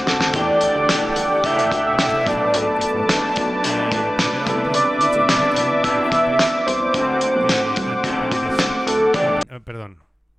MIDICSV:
0, 0, Header, 1, 6, 480
1, 0, Start_track
1, 0, Key_signature, 1, "minor"
1, 0, Tempo, 549954
1, 298, Time_signature, 4, 2, 24, 8
1, 8230, End_track
2, 0, Start_track
2, 0, Title_t, "Analog synth pad"
2, 0, Program_c, 0, 89
2, 0, Note_on_c, 0, 72, 78
2, 0, Note_on_c, 0, 78, 69
2, 0, Note_on_c, 0, 86, 96
2, 268, Note_off_c, 0, 86, 0
2, 282, Note_off_c, 0, 72, 0
2, 284, Note_off_c, 0, 78, 0
2, 299, Note_on_c, 0, 78, 76
2, 299, Note_on_c, 0, 79, 72
2, 300, Note_on_c, 0, 69, 78
2, 300, Note_on_c, 0, 86, 91
2, 1963, Note_off_c, 0, 78, 0
2, 1964, Note_off_c, 0, 69, 0
2, 1964, Note_off_c, 0, 79, 0
2, 1974, Note_on_c, 0, 81, 81
2, 1975, Note_on_c, 0, 71, 83
2, 3878, Note_off_c, 0, 81, 0
2, 3903, Note_on_c, 0, 76, 86
2, 6022, Note_off_c, 0, 71, 0
2, 6039, Note_off_c, 0, 76, 0
2, 6051, Note_on_c, 0, 72, 83
2, 6052, Note_on_c, 0, 78, 79
2, 7955, Note_off_c, 0, 72, 0
2, 7971, Note_on_c, 0, 79, 72
2, 7975, Note_on_c, 0, 69, 83
2, 8230, Note_off_c, 0, 69, 0
2, 8230, Note_off_c, 0, 78, 0
2, 8230, Note_off_c, 0, 79, 0
2, 8230, Note_off_c, 0, 86, 0
2, 8230, End_track
3, 0, Start_track
3, 0, Title_t, "Soft synth lead"
3, 0, Program_c, 1, 80
3, 74, Note_on_c, 1, 69, 79
3, 315, Note_on_c, 1, 74, 98
3, 328, Note_off_c, 1, 69, 0
3, 547, Note_off_c, 1, 74, 0
3, 557, Note_on_c, 1, 74, 107
3, 995, Note_off_c, 1, 74, 0
3, 1032, Note_on_c, 1, 74, 96
3, 1271, Note_on_c, 1, 76, 114
3, 1284, Note_off_c, 1, 74, 0
3, 1622, Note_off_c, 1, 76, 0
3, 1628, Note_on_c, 1, 76, 104
3, 1990, Note_on_c, 1, 74, 96
3, 2003, Note_off_c, 1, 76, 0
3, 2236, Note_on_c, 1, 69, 86
3, 2250, Note_off_c, 1, 74, 0
3, 2708, Note_off_c, 1, 69, 0
3, 3911, Note_on_c, 1, 69, 90
3, 4142, Note_on_c, 1, 74, 109
3, 4155, Note_off_c, 1, 69, 0
3, 4381, Note_off_c, 1, 74, 0
3, 4387, Note_on_c, 1, 74, 114
3, 5091, Note_on_c, 1, 76, 124
3, 5104, Note_off_c, 1, 74, 0
3, 5814, Note_on_c, 1, 72, 97
3, 5827, Note_off_c, 1, 76, 0
3, 6776, Note_off_c, 1, 72, 0
3, 7749, Note_on_c, 1, 69, 84
3, 7967, Note_off_c, 1, 69, 0
3, 7989, Note_on_c, 1, 74, 103
3, 8207, Note_off_c, 1, 74, 0
3, 8230, End_track
4, 0, Start_track
4, 0, Title_t, "Clean electric guitar"
4, 0, Program_c, 2, 27
4, 46, Note_on_c, 2, 66, 54
4, 60, Note_on_c, 2, 60, 51
4, 70, Note_on_c, 2, 57, 41
4, 283, Note_off_c, 2, 57, 0
4, 287, Note_on_c, 2, 52, 72
4, 291, Note_off_c, 2, 60, 0
4, 292, Note_off_c, 2, 66, 0
4, 294, Note_on_c, 2, 57, 79
4, 299, Note_on_c, 2, 62, 77
4, 304, Note_on_c, 2, 67, 87
4, 760, Note_off_c, 2, 52, 0
4, 770, Note_on_c, 2, 52, 58
4, 776, Note_off_c, 2, 57, 0
4, 779, Note_on_c, 2, 57, 56
4, 782, Note_off_c, 2, 67, 0
4, 783, Note_off_c, 2, 62, 0
4, 787, Note_on_c, 2, 62, 57
4, 792, Note_on_c, 2, 67, 67
4, 1242, Note_off_c, 2, 52, 0
4, 1252, Note_on_c, 2, 52, 79
4, 1254, Note_off_c, 2, 57, 0
4, 1257, Note_off_c, 2, 67, 0
4, 1257, Note_on_c, 2, 57, 87
4, 1261, Note_off_c, 2, 62, 0
4, 1264, Note_on_c, 2, 62, 82
4, 1268, Note_on_c, 2, 67, 99
4, 1484, Note_off_c, 2, 67, 0
4, 1493, Note_off_c, 2, 62, 0
4, 1494, Note_on_c, 2, 67, 44
4, 1496, Note_off_c, 2, 52, 0
4, 1498, Note_off_c, 2, 57, 0
4, 1503, Note_on_c, 2, 62, 46
4, 1517, Note_on_c, 2, 57, 38
4, 1963, Note_off_c, 2, 62, 0
4, 1966, Note_on_c, 2, 62, 63
4, 1971, Note_off_c, 2, 57, 0
4, 1975, Note_on_c, 2, 57, 66
4, 1977, Note_off_c, 2, 67, 0
4, 1981, Note_on_c, 2, 54, 60
4, 1983, Note_on_c, 2, 47, 55
4, 2676, Note_off_c, 2, 47, 0
4, 2684, Note_off_c, 2, 54, 0
4, 2686, Note_on_c, 2, 47, 59
4, 2690, Note_off_c, 2, 57, 0
4, 2694, Note_on_c, 2, 54, 62
4, 2701, Note_on_c, 2, 57, 60
4, 2704, Note_off_c, 2, 62, 0
4, 2708, Note_on_c, 2, 62, 63
4, 3158, Note_off_c, 2, 47, 0
4, 3164, Note_off_c, 2, 54, 0
4, 3168, Note_off_c, 2, 57, 0
4, 3169, Note_on_c, 2, 47, 91
4, 3175, Note_on_c, 2, 54, 103
4, 3178, Note_on_c, 2, 57, 99
4, 3179, Note_off_c, 2, 62, 0
4, 3182, Note_on_c, 2, 62, 105
4, 3392, Note_off_c, 2, 62, 0
4, 3403, Note_on_c, 2, 62, 51
4, 3405, Note_off_c, 2, 57, 0
4, 3414, Note_off_c, 2, 47, 0
4, 3415, Note_on_c, 2, 57, 51
4, 3417, Note_off_c, 2, 54, 0
4, 3427, Note_on_c, 2, 54, 44
4, 3888, Note_off_c, 2, 62, 0
4, 3891, Note_on_c, 2, 62, 67
4, 3893, Note_off_c, 2, 57, 0
4, 3896, Note_off_c, 2, 54, 0
4, 3896, Note_on_c, 2, 59, 61
4, 3899, Note_on_c, 2, 52, 55
4, 3905, Note_on_c, 2, 48, 56
4, 4602, Note_off_c, 2, 48, 0
4, 4610, Note_off_c, 2, 52, 0
4, 4612, Note_on_c, 2, 48, 54
4, 4618, Note_off_c, 2, 59, 0
4, 4621, Note_on_c, 2, 52, 54
4, 4628, Note_on_c, 2, 59, 62
4, 4631, Note_off_c, 2, 62, 0
4, 4635, Note_on_c, 2, 62, 67
4, 5082, Note_off_c, 2, 48, 0
4, 5085, Note_off_c, 2, 52, 0
4, 5091, Note_off_c, 2, 59, 0
4, 5093, Note_on_c, 2, 48, 89
4, 5096, Note_on_c, 2, 52, 85
4, 5102, Note_off_c, 2, 62, 0
4, 5102, Note_on_c, 2, 59, 85
4, 5106, Note_on_c, 2, 62, 92
4, 5320, Note_off_c, 2, 62, 0
4, 5331, Note_off_c, 2, 59, 0
4, 5331, Note_on_c, 2, 62, 47
4, 5336, Note_off_c, 2, 48, 0
4, 5338, Note_off_c, 2, 52, 0
4, 5342, Note_on_c, 2, 59, 48
4, 5352, Note_on_c, 2, 52, 40
4, 6048, Note_on_c, 2, 50, 77
4, 6058, Note_off_c, 2, 52, 0
4, 6060, Note_off_c, 2, 59, 0
4, 6061, Note_on_c, 2, 57, 80
4, 6071, Note_on_c, 2, 60, 89
4, 6080, Note_off_c, 2, 62, 0
4, 6083, Note_on_c, 2, 66, 86
4, 7009, Note_off_c, 2, 50, 0
4, 7012, Note_off_c, 2, 60, 0
4, 7012, Note_on_c, 2, 50, 97
4, 7015, Note_off_c, 2, 57, 0
4, 7019, Note_on_c, 2, 57, 97
4, 7022, Note_on_c, 2, 60, 104
4, 7023, Note_off_c, 2, 66, 0
4, 7027, Note_on_c, 2, 66, 99
4, 7241, Note_off_c, 2, 66, 0
4, 7251, Note_on_c, 2, 66, 55
4, 7252, Note_off_c, 2, 60, 0
4, 7255, Note_off_c, 2, 50, 0
4, 7259, Note_off_c, 2, 57, 0
4, 7262, Note_on_c, 2, 60, 48
4, 7276, Note_on_c, 2, 57, 42
4, 7966, Note_off_c, 2, 57, 0
4, 7969, Note_on_c, 2, 52, 72
4, 7970, Note_off_c, 2, 60, 0
4, 7973, Note_on_c, 2, 57, 72
4, 7977, Note_off_c, 2, 66, 0
4, 7980, Note_on_c, 2, 62, 82
4, 7984, Note_on_c, 2, 67, 81
4, 8230, Note_off_c, 2, 52, 0
4, 8230, Note_off_c, 2, 57, 0
4, 8230, Note_off_c, 2, 62, 0
4, 8230, Note_off_c, 2, 67, 0
4, 8230, End_track
5, 0, Start_track
5, 0, Title_t, "Analog synth bass"
5, 0, Program_c, 3, 38
5, 57, Note_on_c, 3, 36, 90
5, 153, Note_off_c, 3, 36, 0
5, 173, Note_on_c, 3, 38, 81
5, 271, Note_off_c, 3, 38, 0
5, 296, Note_on_c, 3, 40, 104
5, 585, Note_off_c, 3, 40, 0
5, 655, Note_on_c, 3, 38, 77
5, 776, Note_on_c, 3, 35, 84
5, 789, Note_off_c, 3, 38, 0
5, 969, Note_off_c, 3, 35, 0
5, 1017, Note_on_c, 3, 31, 89
5, 1402, Note_off_c, 3, 31, 0
5, 1497, Note_on_c, 3, 38, 90
5, 1882, Note_off_c, 3, 38, 0
5, 1977, Note_on_c, 3, 35, 93
5, 2170, Note_off_c, 3, 35, 0
5, 2216, Note_on_c, 3, 35, 114
5, 2506, Note_off_c, 3, 35, 0
5, 2578, Note_on_c, 3, 33, 80
5, 2675, Note_off_c, 3, 33, 0
5, 2696, Note_on_c, 3, 30, 92
5, 2890, Note_off_c, 3, 30, 0
5, 2943, Note_on_c, 3, 35, 92
5, 3326, Note_off_c, 3, 35, 0
5, 3418, Note_on_c, 3, 33, 98
5, 3803, Note_off_c, 3, 33, 0
5, 3898, Note_on_c, 3, 36, 89
5, 4379, Note_off_c, 3, 36, 0
5, 4500, Note_on_c, 3, 33, 82
5, 4596, Note_off_c, 3, 33, 0
5, 4617, Note_on_c, 3, 31, 97
5, 4810, Note_off_c, 3, 31, 0
5, 4855, Note_on_c, 3, 30, 86
5, 5241, Note_off_c, 3, 30, 0
5, 5340, Note_on_c, 3, 28, 87
5, 5724, Note_off_c, 3, 28, 0
5, 5822, Note_on_c, 3, 36, 99
5, 6013, Note_off_c, 3, 36, 0
5, 6060, Note_on_c, 3, 38, 101
5, 6347, Note_off_c, 3, 38, 0
5, 6421, Note_on_c, 3, 35, 78
5, 6516, Note_off_c, 3, 35, 0
5, 6544, Note_on_c, 3, 33, 88
5, 6734, Note_off_c, 3, 33, 0
5, 6781, Note_on_c, 3, 31, 94
5, 6972, Note_off_c, 3, 31, 0
5, 7016, Note_on_c, 3, 30, 89
5, 7113, Note_off_c, 3, 30, 0
5, 7139, Note_on_c, 3, 35, 99
5, 7235, Note_off_c, 3, 35, 0
5, 7380, Note_on_c, 3, 33, 83
5, 7476, Note_off_c, 3, 33, 0
5, 7499, Note_on_c, 3, 36, 98
5, 7594, Note_off_c, 3, 36, 0
5, 7736, Note_on_c, 3, 38, 101
5, 7929, Note_off_c, 3, 38, 0
5, 7978, Note_on_c, 3, 40, 106
5, 8230, Note_off_c, 3, 40, 0
5, 8230, End_track
6, 0, Start_track
6, 0, Title_t, "Drums"
6, 62, Note_on_c, 9, 38, 82
6, 150, Note_off_c, 9, 38, 0
6, 180, Note_on_c, 9, 38, 82
6, 267, Note_off_c, 9, 38, 0
6, 294, Note_on_c, 9, 42, 90
6, 296, Note_on_c, 9, 36, 112
6, 381, Note_off_c, 9, 42, 0
6, 383, Note_off_c, 9, 36, 0
6, 531, Note_on_c, 9, 42, 69
6, 618, Note_off_c, 9, 42, 0
6, 777, Note_on_c, 9, 38, 117
6, 780, Note_on_c, 9, 42, 113
6, 865, Note_off_c, 9, 38, 0
6, 867, Note_off_c, 9, 42, 0
6, 1013, Note_on_c, 9, 42, 75
6, 1101, Note_off_c, 9, 42, 0
6, 1255, Note_on_c, 9, 36, 92
6, 1256, Note_on_c, 9, 42, 92
6, 1342, Note_off_c, 9, 36, 0
6, 1344, Note_off_c, 9, 42, 0
6, 1385, Note_on_c, 9, 42, 54
6, 1473, Note_off_c, 9, 42, 0
6, 1497, Note_on_c, 9, 36, 96
6, 1502, Note_on_c, 9, 42, 84
6, 1584, Note_off_c, 9, 36, 0
6, 1590, Note_off_c, 9, 42, 0
6, 1734, Note_on_c, 9, 38, 114
6, 1738, Note_on_c, 9, 42, 107
6, 1821, Note_off_c, 9, 38, 0
6, 1825, Note_off_c, 9, 42, 0
6, 1977, Note_on_c, 9, 36, 106
6, 1982, Note_on_c, 9, 42, 72
6, 2064, Note_off_c, 9, 36, 0
6, 2069, Note_off_c, 9, 42, 0
6, 2216, Note_on_c, 9, 42, 92
6, 2303, Note_off_c, 9, 42, 0
6, 2455, Note_on_c, 9, 42, 66
6, 2542, Note_off_c, 9, 42, 0
6, 2699, Note_on_c, 9, 38, 125
6, 2702, Note_on_c, 9, 42, 110
6, 2786, Note_off_c, 9, 38, 0
6, 2789, Note_off_c, 9, 42, 0
6, 2932, Note_on_c, 9, 42, 74
6, 2942, Note_on_c, 9, 36, 91
6, 3019, Note_off_c, 9, 42, 0
6, 3029, Note_off_c, 9, 36, 0
6, 3177, Note_on_c, 9, 42, 97
6, 3264, Note_off_c, 9, 42, 0
6, 3418, Note_on_c, 9, 36, 101
6, 3422, Note_on_c, 9, 42, 88
6, 3505, Note_off_c, 9, 36, 0
6, 3510, Note_off_c, 9, 42, 0
6, 3656, Note_on_c, 9, 38, 116
6, 3660, Note_on_c, 9, 42, 102
6, 3744, Note_off_c, 9, 38, 0
6, 3748, Note_off_c, 9, 42, 0
6, 3898, Note_on_c, 9, 36, 108
6, 3903, Note_on_c, 9, 42, 73
6, 3986, Note_off_c, 9, 36, 0
6, 3991, Note_off_c, 9, 42, 0
6, 4137, Note_on_c, 9, 42, 94
6, 4224, Note_off_c, 9, 42, 0
6, 4371, Note_on_c, 9, 42, 67
6, 4458, Note_off_c, 9, 42, 0
6, 4616, Note_on_c, 9, 38, 121
6, 4619, Note_on_c, 9, 42, 109
6, 4704, Note_off_c, 9, 38, 0
6, 4706, Note_off_c, 9, 42, 0
6, 4855, Note_on_c, 9, 42, 80
6, 4943, Note_off_c, 9, 42, 0
6, 5098, Note_on_c, 9, 36, 99
6, 5101, Note_on_c, 9, 42, 93
6, 5185, Note_off_c, 9, 36, 0
6, 5188, Note_off_c, 9, 42, 0
6, 5340, Note_on_c, 9, 36, 92
6, 5345, Note_on_c, 9, 42, 89
6, 5427, Note_off_c, 9, 36, 0
6, 5432, Note_off_c, 9, 42, 0
6, 5580, Note_on_c, 9, 38, 112
6, 5584, Note_on_c, 9, 42, 114
6, 5667, Note_off_c, 9, 38, 0
6, 5671, Note_off_c, 9, 42, 0
6, 5828, Note_on_c, 9, 42, 78
6, 5915, Note_off_c, 9, 42, 0
6, 6058, Note_on_c, 9, 42, 89
6, 6059, Note_on_c, 9, 36, 107
6, 6146, Note_off_c, 9, 42, 0
6, 6147, Note_off_c, 9, 36, 0
6, 6294, Note_on_c, 9, 42, 67
6, 6381, Note_off_c, 9, 42, 0
6, 6539, Note_on_c, 9, 38, 121
6, 6542, Note_on_c, 9, 42, 109
6, 6627, Note_off_c, 9, 38, 0
6, 6629, Note_off_c, 9, 42, 0
6, 6775, Note_on_c, 9, 42, 72
6, 6782, Note_on_c, 9, 36, 89
6, 6862, Note_off_c, 9, 42, 0
6, 6870, Note_off_c, 9, 36, 0
6, 7017, Note_on_c, 9, 36, 95
6, 7019, Note_on_c, 9, 42, 88
6, 7104, Note_off_c, 9, 36, 0
6, 7106, Note_off_c, 9, 42, 0
6, 7257, Note_on_c, 9, 36, 96
6, 7261, Note_on_c, 9, 42, 87
6, 7345, Note_off_c, 9, 36, 0
6, 7348, Note_off_c, 9, 42, 0
6, 7496, Note_on_c, 9, 38, 113
6, 7500, Note_on_c, 9, 42, 102
6, 7583, Note_off_c, 9, 38, 0
6, 7587, Note_off_c, 9, 42, 0
6, 7746, Note_on_c, 9, 42, 74
6, 7833, Note_off_c, 9, 42, 0
6, 7978, Note_on_c, 9, 42, 84
6, 7979, Note_on_c, 9, 36, 110
6, 8066, Note_off_c, 9, 36, 0
6, 8066, Note_off_c, 9, 42, 0
6, 8230, End_track
0, 0, End_of_file